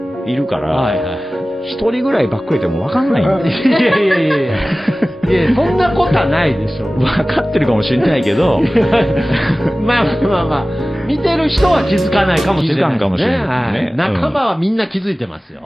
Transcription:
Already playing: F#3 C#4 A#4 C#5
0.12 F#3 C#4 F4
0.52 F#3 C#4 A#4 D#5
0.91 F#3 C#4 A#4
1.25 D#5
1.31 F#3 C#4 A#4 C#5
1.70 F#3 C#4 A#4
2.10 F#3 D#4 C#5
2.50 F#3 D#4 C#5
2.89 F#3 D#4 C#5
3.28 F#3 D#4 C#5
3.68 F#3 D#4 A#4 D#5
4.08 F#3 D#4 C#5
4.47 F#3 D#4 C#5
4.87 F#3 D#4 C#5
5.26 G#1 G#2 G#3 B3 A#4
5.65 G#3 B3 A#4
5.85 G#1
6.04 G#1 G#3 B3 D#4 A#4 C#5
6.44 G#3 B3 D#4 A#4
6.83 G#3 B3 A#4 D#5
7.22 G#3 B3 A#4
7.62 G#3 B3 D#4 A#4 C#5
8.01 G#3 B3 F4 G#4
8.22 A#4
8.41 A#1 A#2 G#3 C#4 A#4
8.45 C#5
8.80 G#3 C#4 A#4
9.01 A#1
9.20 A#1 G#3 C#4 F4 A#4
9.59 G#3 C#4 F4 A#4
9.99 G#3 C#4 A#4 D#5
10.39 A#1 G#3 C#4 A#4 C#5
10.78 G#3 C#4 D#4 F4 A#4
11.16 G#3 C#4 A#4
11.56 D#2 D#3 F#3 D#4 C#5, kick, crash
11.96 F#3 C#4 D#4 F#4, closed hi-hat
12.17 C#2
12.36 F#3 D#4 F4 A#4 C#5, cross-stick, closed hi-hat

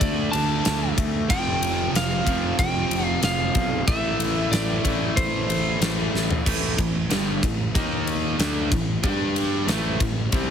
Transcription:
Already playing: D3 A3 D4
0.00 D2 D5, kick, ride
0.32 D2 D3 A3 D4 A5, ride
0.65 D2, snare, ride
0.98 D2, kick, ride
1.30 F1 F2 C3 F3 G5, kick, ride
1.61 F1, ride
1.94 F1 F5, snare, ride
2.25 F1 F2 C3 F3, kick, ride
2.59 F1 G5, kick, ride
2.90 F1, ride
3.05 F5
3.22 F1 F2 C3 F3 F5, snare, ride
3.55 B1, kick, ride
3.87 A1 A2 E3 A3 E5, kick, ride
4.19 A1, ride
4.51 A1 D5, snare, ride
4.84 A1 A2 E3 A3, kick, ride
5.16 A1 C5, kick, ride
5.49 A1, ride
5.80 A1 A2 E3 A3, snare, ride
6.14 A1, snare
6.31 floor tom
6.46 A1 A2 E3 A3, kick, crash
6.77 A1 A2 E3, kick, ride
7.10 G1 G2 D3 G3, snare, ride
7.43 A1 A2 E3, kick, ride
7.75 D#2 D#3 A#3 D#4, kick, ride
8.07 ride
8.39 D2 D3 A3 D4, snare, ride
8.71 A1 A2 E3, kick, ride
9.03 G2 G3 D4 G4, kick, ride
9.36 ride
9.67 A1 A2 E3 A3, snare, ride
10.00 A1 A2 E3, kick, ride
10.32 C2 C3 G3 C4, kick, ride

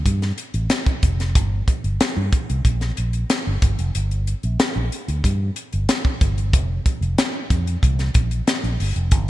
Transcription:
0.06 G2, kick, closed hi-hat
0.22 snare, closed hi-hat
0.38 closed hi-hat
0.54 A1, closed hi-hat
0.70 snare, closed hi-hat
0.86 kick, closed hi-hat
1.03 F1, kick, closed hi-hat
1.20 snare, closed hi-hat
1.35 G1, kick, closed hi-hat
1.68 kick, closed hi-hat
1.84 G1, closed hi-hat
2.00 muted fingered electric bass stroke, snare, closed hi-hat
2.17 G2
2.33 kick, closed hi-hat
2.50 C2, closed hi-hat
2.65 A#1, kick, closed hi-hat
2.81 snare, closed hi-hat
2.97 A#1, closed hi-hat
3.13 closed hi-hat
3.30 snare, closed hi-hat
3.47 G1
3.62 G1, kick, closed hi-hat
3.79 F1, closed hi-hat
3.95 G1, closed hi-hat
4.11 closed hi-hat
4.27 closed hi-hat
4.43 A#1, closed hi-hat
4.60 snare, closed hi-hat
4.76 A#1
4.92 closed hi-hat
5.08 D2, closed hi-hat
5.24 G2, kick, closed hi-hat
5.56 closed hi-hat
5.73 G1, closed hi-hat
5.89 snare, closed hi-hat
6.05 kick
6.21 G1, kick, closed hi-hat
6.38 closed hi-hat
6.53 F1, kick, closed hi-hat
6.86 kick, closed hi-hat
7.01 F1, closed hi-hat
7.18 snare, closed hi-hat
7.50 F2, kick, closed hi-hat
7.67 closed hi-hat
7.83 C2, kick, closed hi-hat
7.99 snare, closed hi-hat
8.14 A#1, kick, closed hi-hat
8.31 closed hi-hat
8.47 snare, closed hi-hat
8.64 A#1, closed hi-hat
8.80 G1, open hi-hat
8.96 F1, closed hi-hat
9.11 G1, kick, closed hi-hat

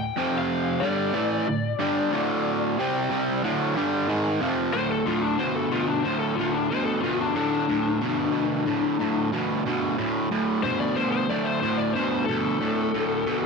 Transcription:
Already playing: A2
0.00 G5
0.17 F2 C3 F3
0.38 F5
0.80 G2 D3 G3 D5
1.13 A2 E3 A3
1.47 D2 A2
1.79 G2 D3 G3
2.12 D2 A2 D3
2.79 C3 G3 C4
3.10 C3 G3 C4
3.43 D2 A2 D3
3.76 G2 D3 G3
4.08 G#2 D#3 G#3
4.41 F2 C3 F3
4.73 D2 A2 C5
4.92 A4
5.06 D2 A2 F4
5.21 D4
5.38 D2 B2 C5
5.55 A4
5.71 D2 B2 F4
5.88 D4
6.03 D2 A2 C5
6.20 A4
6.36 D2 A2 F4
6.52 D4
6.70 D2 B2 C5
6.85 A4
7.01 D2 B2 F4
7.21 D4
7.34 D2 A2 D4
7.68 D2 A2
8.01 D2 B2
8.32 D2 B2
8.65 D2 A2
8.99 D2 A2
9.32 D2 B2
9.66 D2 B2
9.98 D2 A2
10.32 D2 A2
10.63 D2 B2 C5
10.80 D5
10.96 D2 B2 C5
11.12 C5
11.30 D2 A2 D5
11.46 C5
11.60 D2 A2 C5
11.78 D5
11.94 D2 B2 C5
12.26 D2 B2 A4
12.60 D2 A2
12.94 D2 A2
13.26 D2 B2

